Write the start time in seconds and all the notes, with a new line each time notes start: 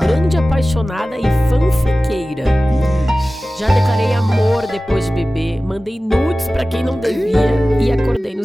Already playing: C5 D#5
0.00 D#2 D#4 G4 A#4 C5
0.37 D#4 A#4 C5
0.99 D#4 A#4 C5
1.23 A#1 D#4 G4 A#4 C5
1.61 D#4 A#4 C5
1.85 D#4 G4 A#4 C5
2.45 C2 D#4 G4 A#4 C5 D#5
2.82 D#4 A#4 C5
3.08 G5 A#5
3.42 D#4 A#4 C5
3.68 G2 D#4 G4 A#4 C5 D#5 A5
4.04 D#4 A#4 C5
4.28 G4 A#4 G5
4.33 D#5
4.69 C#5 E5
4.88 A1 E4 G4 A4 C#5
6.10 E2 E4 G4 A4 C#5
6.47 E4 A4 C#5
6.72 E4 G4 A4 C#5
7.33 A1 D4 F#4 A4 C5
7.37 A4 D5
7.70 D4 F#4 A4
7.98 A4 C5